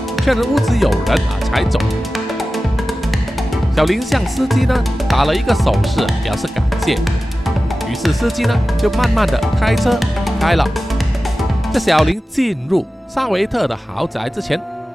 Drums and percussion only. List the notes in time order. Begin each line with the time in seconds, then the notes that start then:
0.08 closed hi-hat
0.18 finger snap, kick
0.33 closed hi-hat
0.43 closed hi-hat
0.57 cross-stick, closed hi-hat, percussion blips
0.68 kick, percussion blips
0.82 cross-stick, closed hi-hat, percussion blips
0.92 cross-stick, closed hi-hat
1.07 closed hi-hat
1.17 finger snap, kick
1.31 closed hi-hat
1.41 closed hi-hat, percussion blips
1.56 kick, closed hi-hat, percussion blips
1.66 kick
1.80 finger snap, kick, closed hi-hat, percussion blips
1.91 closed hi-hat
2.05 closed hi-hat
2.15 finger snap
2.29 closed hi-hat, percussion blips
2.40 closed hi-hat, percussion blips
2.54 closed hi-hat
2.64 kick
2.79 cross-stick, closed hi-hat, percussion blips
2.89 cross-stick, closed hi-hat
3.03 closed hi-hat
3.14 finger snap, kick
3.28 closed hi-hat, percussion blips
3.38 closed hi-hat, percussion blips
3.53 kick, closed hi-hat
3.63 kick
3.77 closed hi-hat
3.87 closed hi-hat
4.02 closed hi-hat
4.12 finger snap, kick, percussion blips
4.26 closed hi-hat, percussion blips
4.37 closed hi-hat
4.51 cross-stick, closed hi-hat
4.61 kick
4.75 cross-stick, closed hi-hat, percussion blips
4.86 closed hi-hat
5.00 closed hi-hat, percussion blips
5.10 finger snap, kick, percussion blips
5.25 closed hi-hat
5.35 closed hi-hat
5.49 kick, closed hi-hat
5.60 kick
5.74 kick, closed hi-hat, percussion blips
5.84 closed hi-hat, percussion blips
5.98 closed hi-hat, percussion blips
6.09 finger snap, kick
6.23 closed hi-hat
6.33 closed hi-hat
6.48 closed hi-hat
6.58 kick
6.72 cross-stick, closed hi-hat, percussion blips
6.82 cross-stick, closed hi-hat, percussion blips
6.97 closed hi-hat
7.07 finger snap, kick
7.21 closed hi-hat
7.32 closed hi-hat
7.46 kick, closed hi-hat
7.56 kick, percussion blips
7.70 closed hi-hat, percussion blips
7.81 closed hi-hat
7.95 closed hi-hat
8.05 finger snap, kick
8.20 closed hi-hat
8.30 closed hi-hat
8.44 cross-stick, closed hi-hat, percussion blips
8.55 kick, percussion blips
8.69 cross-stick, closed hi-hat, percussion blips
8.79 closed hi-hat
8.93 closed hi-hat
9.04 finger snap, kick
9.18 closed hi-hat
9.28 closed hi-hat, percussion blips
9.43 kick, closed hi-hat, percussion blips
9.53 kick
9.67 kick, closed hi-hat, percussion blips
9.78 closed hi-hat
9.92 closed hi-hat, percussion blips
10.02 finger snap, kick
10.16 closed hi-hat, percussion blips
10.27 closed hi-hat, percussion blips
10.41 closed hi-hat
10.51 kick
10.66 cross-stick, closed hi-hat, percussion blips
10.76 cross-stick, open hi-hat
10.90 closed hi-hat
11.00 finger snap, kick
11.15 closed hi-hat, percussion blips
11.25 open hi-hat, percussion blips
11.39 kick, closed hi-hat
11.50 kick
11.64 closed hi-hat
11.74 open hi-hat
11.88 closed hi-hat
11.99 finger snap, kick, percussion blips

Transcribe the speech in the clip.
确认屋子有人啊才走。小林向司机呢打了一个手势，表示感谢。于是司机呢就慢慢的开车离开了。在小林进入沙维特的豪宅之前，